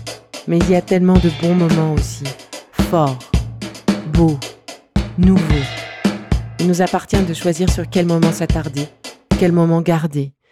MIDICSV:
0, 0, Header, 1, 2, 480
1, 0, Start_track
1, 0, Tempo, 543971
1, 1020, Time_signature, 4, 2, 24, 8
1, 8450, End_track
2, 0, Start_track
2, 0, Title_t, "Drums"
2, 59, Note_on_c, 9, 42, 97
2, 147, Note_off_c, 9, 42, 0
2, 296, Note_on_c, 9, 42, 80
2, 385, Note_off_c, 9, 42, 0
2, 533, Note_on_c, 9, 42, 101
2, 536, Note_on_c, 9, 38, 121
2, 539, Note_on_c, 9, 36, 88
2, 545, Note_on_c, 9, 39, 90
2, 622, Note_off_c, 9, 42, 0
2, 624, Note_off_c, 9, 38, 0
2, 627, Note_off_c, 9, 36, 0
2, 633, Note_off_c, 9, 39, 0
2, 654, Note_on_c, 9, 42, 47
2, 742, Note_off_c, 9, 42, 0
2, 773, Note_on_c, 9, 42, 68
2, 862, Note_off_c, 9, 42, 0
2, 1015, Note_on_c, 9, 49, 101
2, 1019, Note_on_c, 9, 36, 115
2, 1103, Note_off_c, 9, 49, 0
2, 1107, Note_off_c, 9, 36, 0
2, 1138, Note_on_c, 9, 42, 54
2, 1226, Note_off_c, 9, 42, 0
2, 1261, Note_on_c, 9, 42, 76
2, 1349, Note_off_c, 9, 42, 0
2, 1391, Note_on_c, 9, 38, 35
2, 1479, Note_off_c, 9, 38, 0
2, 1501, Note_on_c, 9, 39, 101
2, 1504, Note_on_c, 9, 42, 108
2, 1507, Note_on_c, 9, 38, 106
2, 1590, Note_off_c, 9, 39, 0
2, 1593, Note_off_c, 9, 42, 0
2, 1595, Note_off_c, 9, 38, 0
2, 1742, Note_on_c, 9, 36, 98
2, 1742, Note_on_c, 9, 42, 77
2, 1830, Note_off_c, 9, 36, 0
2, 1830, Note_off_c, 9, 42, 0
2, 1987, Note_on_c, 9, 42, 113
2, 2075, Note_off_c, 9, 42, 0
2, 2109, Note_on_c, 9, 42, 48
2, 2198, Note_off_c, 9, 42, 0
2, 2230, Note_on_c, 9, 42, 88
2, 2318, Note_off_c, 9, 42, 0
2, 2464, Note_on_c, 9, 36, 92
2, 2465, Note_on_c, 9, 39, 95
2, 2466, Note_on_c, 9, 42, 106
2, 2469, Note_on_c, 9, 38, 123
2, 2552, Note_off_c, 9, 36, 0
2, 2553, Note_off_c, 9, 39, 0
2, 2554, Note_off_c, 9, 42, 0
2, 2557, Note_off_c, 9, 38, 0
2, 2706, Note_on_c, 9, 42, 81
2, 2795, Note_off_c, 9, 42, 0
2, 2827, Note_on_c, 9, 42, 52
2, 2915, Note_off_c, 9, 42, 0
2, 2945, Note_on_c, 9, 36, 116
2, 2947, Note_on_c, 9, 42, 108
2, 3033, Note_off_c, 9, 36, 0
2, 3035, Note_off_c, 9, 42, 0
2, 3191, Note_on_c, 9, 42, 77
2, 3193, Note_on_c, 9, 38, 34
2, 3279, Note_off_c, 9, 42, 0
2, 3282, Note_off_c, 9, 38, 0
2, 3305, Note_on_c, 9, 42, 53
2, 3394, Note_off_c, 9, 42, 0
2, 3423, Note_on_c, 9, 42, 99
2, 3426, Note_on_c, 9, 38, 117
2, 3431, Note_on_c, 9, 39, 98
2, 3511, Note_off_c, 9, 42, 0
2, 3514, Note_off_c, 9, 38, 0
2, 3520, Note_off_c, 9, 39, 0
2, 3659, Note_on_c, 9, 42, 78
2, 3660, Note_on_c, 9, 36, 92
2, 3673, Note_on_c, 9, 39, 61
2, 3747, Note_off_c, 9, 42, 0
2, 3748, Note_off_c, 9, 36, 0
2, 3762, Note_off_c, 9, 39, 0
2, 3778, Note_on_c, 9, 42, 49
2, 3866, Note_off_c, 9, 42, 0
2, 3900, Note_on_c, 9, 42, 100
2, 3988, Note_off_c, 9, 42, 0
2, 4131, Note_on_c, 9, 42, 82
2, 4219, Note_off_c, 9, 42, 0
2, 4377, Note_on_c, 9, 36, 93
2, 4377, Note_on_c, 9, 38, 65
2, 4387, Note_on_c, 9, 39, 89
2, 4465, Note_off_c, 9, 36, 0
2, 4465, Note_off_c, 9, 38, 0
2, 4475, Note_off_c, 9, 39, 0
2, 4616, Note_on_c, 9, 36, 89
2, 4705, Note_off_c, 9, 36, 0
2, 4732, Note_on_c, 9, 38, 88
2, 4821, Note_off_c, 9, 38, 0
2, 4849, Note_on_c, 9, 57, 112
2, 4855, Note_on_c, 9, 36, 126
2, 4937, Note_off_c, 9, 57, 0
2, 4943, Note_off_c, 9, 36, 0
2, 4977, Note_on_c, 9, 42, 52
2, 5065, Note_off_c, 9, 42, 0
2, 5091, Note_on_c, 9, 42, 72
2, 5179, Note_off_c, 9, 42, 0
2, 5334, Note_on_c, 9, 42, 96
2, 5337, Note_on_c, 9, 38, 100
2, 5342, Note_on_c, 9, 39, 110
2, 5422, Note_off_c, 9, 42, 0
2, 5425, Note_off_c, 9, 38, 0
2, 5431, Note_off_c, 9, 39, 0
2, 5573, Note_on_c, 9, 42, 80
2, 5575, Note_on_c, 9, 36, 95
2, 5661, Note_off_c, 9, 42, 0
2, 5663, Note_off_c, 9, 36, 0
2, 5815, Note_on_c, 9, 42, 99
2, 5904, Note_off_c, 9, 42, 0
2, 5941, Note_on_c, 9, 42, 47
2, 6030, Note_off_c, 9, 42, 0
2, 6059, Note_on_c, 9, 42, 93
2, 6147, Note_off_c, 9, 42, 0
2, 6299, Note_on_c, 9, 36, 92
2, 6305, Note_on_c, 9, 42, 124
2, 6307, Note_on_c, 9, 38, 115
2, 6311, Note_on_c, 9, 39, 100
2, 6388, Note_off_c, 9, 36, 0
2, 6393, Note_off_c, 9, 42, 0
2, 6396, Note_off_c, 9, 38, 0
2, 6399, Note_off_c, 9, 39, 0
2, 6540, Note_on_c, 9, 42, 79
2, 6628, Note_off_c, 9, 42, 0
2, 6662, Note_on_c, 9, 42, 50
2, 6750, Note_off_c, 9, 42, 0
2, 6773, Note_on_c, 9, 42, 120
2, 6777, Note_on_c, 9, 36, 120
2, 6861, Note_off_c, 9, 42, 0
2, 6866, Note_off_c, 9, 36, 0
2, 7016, Note_on_c, 9, 42, 81
2, 7104, Note_off_c, 9, 42, 0
2, 7136, Note_on_c, 9, 42, 55
2, 7225, Note_off_c, 9, 42, 0
2, 7257, Note_on_c, 9, 42, 103
2, 7260, Note_on_c, 9, 38, 110
2, 7266, Note_on_c, 9, 39, 103
2, 7345, Note_off_c, 9, 42, 0
2, 7348, Note_off_c, 9, 38, 0
2, 7355, Note_off_c, 9, 39, 0
2, 7496, Note_on_c, 9, 42, 77
2, 7498, Note_on_c, 9, 36, 96
2, 7584, Note_off_c, 9, 42, 0
2, 7586, Note_off_c, 9, 36, 0
2, 7625, Note_on_c, 9, 42, 45
2, 7713, Note_off_c, 9, 42, 0
2, 7737, Note_on_c, 9, 42, 96
2, 7825, Note_off_c, 9, 42, 0
2, 7980, Note_on_c, 9, 42, 78
2, 8068, Note_off_c, 9, 42, 0
2, 8216, Note_on_c, 9, 42, 105
2, 8218, Note_on_c, 9, 36, 90
2, 8219, Note_on_c, 9, 38, 121
2, 8223, Note_on_c, 9, 39, 101
2, 8305, Note_off_c, 9, 42, 0
2, 8306, Note_off_c, 9, 36, 0
2, 8307, Note_off_c, 9, 38, 0
2, 8312, Note_off_c, 9, 39, 0
2, 8335, Note_on_c, 9, 42, 46
2, 8423, Note_off_c, 9, 42, 0
2, 8450, End_track
0, 0, End_of_file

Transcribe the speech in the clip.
Mais il y a tellement de bons moments aussi, forts, beaux, nouveaux. Il nous appartient de choisir sur quel moment s'attarder, quel moment garder,